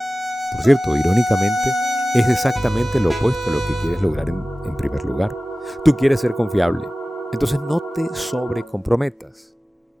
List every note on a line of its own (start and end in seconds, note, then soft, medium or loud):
0.00 0.61 F#5 medium
0.64 2.59 F#5 loud
2.54 3.56 G1 medium
2.54 4.13 F4 medium
2.54 4.13 A4 medium
2.54 4.13 B4 medium
2.54 3.07 B4 medium
3.10 3.17 E4 medium
3.10 3.18 G#4 medium
3.10 4.14 B4 loud
3.60 4.11 G1 medium
4.14 8.60 F#1 medium
4.14 8.61 E4 medium
4.14 8.61 F#4 medium
4.14 8.62 A#4 medium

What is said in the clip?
Por cierto, irónicamente, es exactamente lo opuesto a lo que quieres lograr en, en primer lugar. Tú quieres ser confiable, entonces no te sobrecomprometas.